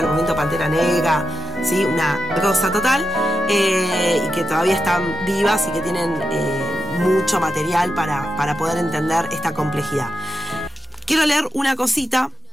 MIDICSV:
0, 0, Header, 1, 3, 480
1, 0, Start_track
1, 0, Tempo, 760456
1, 16, Time_signature, 3, 2, 24, 8
1, 1456, Tempo, 847458
1, 1936, Tempo, 770218
1, 4336, Tempo, 834492
1, 5296, Tempo, 914634
1, 6347, End_track
2, 0, Start_track
2, 0, Title_t, "Oboe"
2, 0, Program_c, 0, 68
2, 17, Note_on_c, 0, 75, 83
2, 252, Note_off_c, 0, 75, 0
2, 255, Note_on_c, 0, 73, 62
2, 796, Note_off_c, 0, 73, 0
2, 978, Note_on_c, 0, 71, 73
2, 1461, Note_on_c, 0, 69, 71
2, 1470, Note_off_c, 0, 71, 0
2, 1695, Note_on_c, 0, 73, 68
2, 1703, Note_off_c, 0, 69, 0
2, 2419, Note_on_c, 0, 71, 65
2, 2429, Note_off_c, 0, 73, 0
2, 2647, Note_on_c, 0, 69, 60
2, 2656, Note_off_c, 0, 71, 0
2, 2886, Note_off_c, 0, 69, 0
2, 2894, Note_on_c, 0, 70, 66
2, 3362, Note_on_c, 0, 72, 53
2, 3371, Note_off_c, 0, 70, 0
2, 3595, Note_on_c, 0, 73, 47
2, 3605, Note_off_c, 0, 72, 0
2, 3839, Note_on_c, 0, 70, 61
2, 3848, Note_off_c, 0, 73, 0
2, 4324, Note_off_c, 0, 70, 0
2, 4327, Note_on_c, 0, 72, 61
2, 4791, Note_off_c, 0, 72, 0
2, 4806, Note_on_c, 0, 68, 45
2, 5047, Note_on_c, 0, 72, 44
2, 5055, Note_off_c, 0, 68, 0
2, 5296, Note_on_c, 0, 69, 43
2, 5304, Note_off_c, 0, 72, 0
2, 5527, Note_on_c, 0, 73, 44
2, 5535, Note_off_c, 0, 69, 0
2, 5697, Note_off_c, 0, 73, 0
2, 5768, Note_on_c, 0, 68, 43
2, 6347, Note_off_c, 0, 68, 0
2, 6347, End_track
3, 0, Start_track
3, 0, Title_t, "Grand piano"
3, 0, Program_c, 1, 0
3, 0, Control_c, 1, 64, 127
3, 7, Note_on_c, 1, 78, 66
3, 13, Note_on_c, 1, 71, 59
3, 15, Note_on_c, 1, 75, 55
3, 20, Note_on_c, 1, 39, 58
3, 23, Note_on_c, 1, 27, 55
3, 26, Control_c, 1, 64, 0
3, 136, Control_c, 1, 64, 127
3, 472, Note_off_c, 1, 71, 0
3, 473, Note_off_c, 1, 75, 0
3, 494, Note_off_c, 1, 78, 0
3, 499, Note_on_c, 1, 75, 87
3, 503, Note_on_c, 1, 66, 63
3, 503, Note_on_c, 1, 71, 63
3, 511, Note_on_c, 1, 54, 44
3, 513, Note_on_c, 1, 59, 47
3, 517, Note_on_c, 1, 63, 51
3, 959, Note_off_c, 1, 54, 0
3, 960, Note_off_c, 1, 59, 0
3, 962, Note_off_c, 1, 63, 0
3, 988, Note_on_c, 1, 59, 48
3, 989, Note_on_c, 1, 54, 48
3, 996, Note_on_c, 1, 63, 51
3, 1192, Note_off_c, 1, 71, 0
3, 1193, Note_off_c, 1, 66, 0
3, 1216, Note_off_c, 1, 75, 0
3, 1433, Note_off_c, 1, 39, 0
3, 1435, Note_off_c, 1, 27, 0
3, 1436, Note_off_c, 1, 59, 0
3, 1437, Note_off_c, 1, 54, 0
3, 1440, Note_off_c, 1, 63, 0
3, 1451, Note_on_c, 1, 78, 82
3, 1457, Note_on_c, 1, 73, 65
3, 1457, Note_on_c, 1, 75, 61
3, 1464, Note_on_c, 1, 30, 49
3, 1465, Control_c, 1, 64, 0
3, 1465, Note_on_c, 1, 42, 55
3, 1565, Control_c, 1, 64, 127
3, 1915, Note_off_c, 1, 73, 0
3, 1915, Note_off_c, 1, 75, 0
3, 1922, Note_off_c, 1, 78, 0
3, 1928, Note_on_c, 1, 83, 100
3, 1931, Note_on_c, 1, 78, 68
3, 1934, Note_on_c, 1, 75, 66
3, 1939, Note_on_c, 1, 57, 45
3, 1940, Note_on_c, 1, 61, 47
3, 1941, Note_on_c, 1, 63, 52
3, 2392, Note_off_c, 1, 78, 0
3, 2394, Note_off_c, 1, 75, 0
3, 2396, Note_off_c, 1, 57, 0
3, 2397, Note_off_c, 1, 61, 0
3, 2398, Note_off_c, 1, 63, 0
3, 2408, Note_on_c, 1, 81, 71
3, 2413, Note_on_c, 1, 75, 57
3, 2414, Note_on_c, 1, 78, 57
3, 2415, Note_off_c, 1, 83, 0
3, 2419, Note_on_c, 1, 57, 44
3, 2424, Note_on_c, 1, 63, 47
3, 2425, Note_on_c, 1, 61, 46
3, 2861, Note_off_c, 1, 75, 0
3, 2862, Note_off_c, 1, 78, 0
3, 2864, Note_off_c, 1, 57, 0
3, 2867, Note_off_c, 1, 61, 0
3, 2867, Note_off_c, 1, 63, 0
3, 2869, Note_off_c, 1, 30, 0
3, 2869, Note_off_c, 1, 42, 0
3, 2883, Note_off_c, 1, 81, 0
3, 2883, Note_on_c, 1, 79, 70
3, 2887, Note_on_c, 1, 73, 48
3, 2887, Note_on_c, 1, 75, 51
3, 2891, Note_on_c, 1, 31, 48
3, 2895, Note_on_c, 1, 43, 45
3, 2899, Control_c, 1, 64, 0
3, 2997, Control_c, 1, 64, 127
3, 3338, Note_off_c, 1, 73, 0
3, 3338, Note_off_c, 1, 75, 0
3, 3354, Note_off_c, 1, 79, 0
3, 3357, Note_on_c, 1, 82, 80
3, 3363, Note_on_c, 1, 75, 61
3, 3364, Note_on_c, 1, 79, 62
3, 3366, Note_on_c, 1, 58, 39
3, 3369, Note_on_c, 1, 61, 38
3, 3371, Note_on_c, 1, 63, 45
3, 3822, Note_off_c, 1, 75, 0
3, 3822, Note_off_c, 1, 79, 0
3, 3823, Note_off_c, 1, 58, 0
3, 3824, Note_off_c, 1, 61, 0
3, 3826, Note_off_c, 1, 63, 0
3, 3841, Note_on_c, 1, 75, 63
3, 3844, Note_off_c, 1, 82, 0
3, 3851, Note_on_c, 1, 70, 50
3, 3852, Note_on_c, 1, 67, 51
3, 3857, Note_on_c, 1, 58, 39
3, 3858, Note_on_c, 1, 61, 37
3, 3860, Note_on_c, 1, 63, 40
3, 4076, Note_off_c, 1, 70, 0
3, 4077, Note_off_c, 1, 67, 0
3, 4085, Note_on_c, 1, 73, 69
3, 4088, Note_off_c, 1, 75, 0
3, 4313, Note_off_c, 1, 31, 0
3, 4315, Note_off_c, 1, 43, 0
3, 4318, Note_off_c, 1, 58, 0
3, 4318, Note_off_c, 1, 61, 0
3, 4319, Note_off_c, 1, 63, 0
3, 4332, Note_on_c, 1, 72, 59
3, 4334, Note_off_c, 1, 73, 0
3, 4337, Note_on_c, 1, 68, 45
3, 4338, Note_on_c, 1, 63, 42
3, 4342, Note_on_c, 1, 44, 43
3, 4343, Note_on_c, 1, 32, 37
3, 4346, Control_c, 1, 64, 0
3, 4443, Control_c, 1, 64, 127
3, 4800, Note_off_c, 1, 63, 0
3, 4804, Note_on_c, 1, 56, 35
3, 4809, Note_on_c, 1, 63, 35
3, 4810, Note_on_c, 1, 60, 33
3, 5025, Note_off_c, 1, 68, 0
3, 5040, Note_on_c, 1, 80, 64
3, 5046, Note_off_c, 1, 72, 0
3, 5274, Note_off_c, 1, 56, 0
3, 5276, Note_off_c, 1, 44, 0
3, 5276, Note_off_c, 1, 60, 0
3, 5276, Note_off_c, 1, 63, 0
3, 5277, Note_off_c, 1, 32, 0
3, 5288, Note_on_c, 1, 78, 53
3, 5293, Note_off_c, 1, 80, 0
3, 5296, Note_on_c, 1, 45, 41
3, 5300, Note_on_c, 1, 33, 37
3, 5300, Note_on_c, 1, 52, 31
3, 5300, Note_on_c, 1, 61, 28
3, 5309, Control_c, 1, 64, 0
3, 5420, Control_c, 1, 64, 127
3, 5750, Note_off_c, 1, 61, 0
3, 5751, Note_off_c, 1, 52, 0
3, 5755, Note_off_c, 1, 45, 0
3, 5757, Note_off_c, 1, 33, 0
3, 5759, Note_off_c, 1, 78, 0
3, 5766, Note_on_c, 1, 78, 58
3, 5774, Note_on_c, 1, 73, 37
3, 5776, Note_on_c, 1, 44, 34
3, 5780, Note_on_c, 1, 32, 26
3, 5782, Control_c, 1, 64, 0
3, 5869, Control_c, 1, 64, 127
3, 6239, Note_off_c, 1, 73, 0
3, 6253, Note_on_c, 1, 76, 41
3, 6256, Note_off_c, 1, 78, 0
3, 6262, Note_on_c, 1, 68, 33
3, 6262, Note_on_c, 1, 73, 29
3, 6266, Note_on_c, 1, 52, 29
3, 6267, Note_on_c, 1, 61, 32
3, 6347, Note_off_c, 1, 32, 0
3, 6347, Note_off_c, 1, 44, 0
3, 6347, Note_off_c, 1, 52, 0
3, 6347, Note_off_c, 1, 61, 0
3, 6347, Note_off_c, 1, 68, 0
3, 6347, Note_off_c, 1, 73, 0
3, 6347, Note_off_c, 1, 76, 0
3, 6347, End_track
0, 0, End_of_file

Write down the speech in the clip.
el movimiento Pantera Negra, ¿sí? una grosa total, eh, y que todavía están vivas y que tienen eh, mucho material para, para poder entender esta complejidad. Quiero leer una cosita,